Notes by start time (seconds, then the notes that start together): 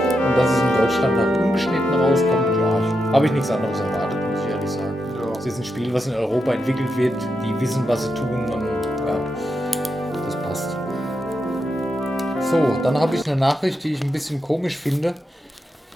Already playing: E2 G3 A4 C5
0.00 B3
0.18 E2 G3 C4 G4 A#4
0.93 G3 A#4
1.49 A#3
1.67 F2 F3 A3 F4 A4
2.04 E4
2.42 A2 E3 F4
2.80 A3
3.19 G2 D3 B3 D4 G4
6.31 A1 C3 C4 E4
7.07 G3 E4
7.84 D2 D3 A3 F4
8.23 B3
8.60 D3 A3 E4 F4
8.98 D4
9.35 G1 D3 B3 G4
10.11 F3 D4 F4
10.50 C4
10.86 C2 C3 G3 E4
11.25 A3
11.43 F3
11.61 C3 G3 E4
11.99 G4
12.35 F1 C3 C4 F4
12.72 B3
13.09 C3 A3 C4 F4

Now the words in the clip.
Und dass es in Deutschland auch ungeschnitten rauskommt, ja, ich, habe ich nichts anderes erwartet, muss ich ehrlich sagen. Ja. Es ist ein Spiel, was in Europa entwickelt wird, die wissen, was sie tun und ja, das passt. So, dann habe ich eine Nachricht, die ich ein bisschen komisch finde.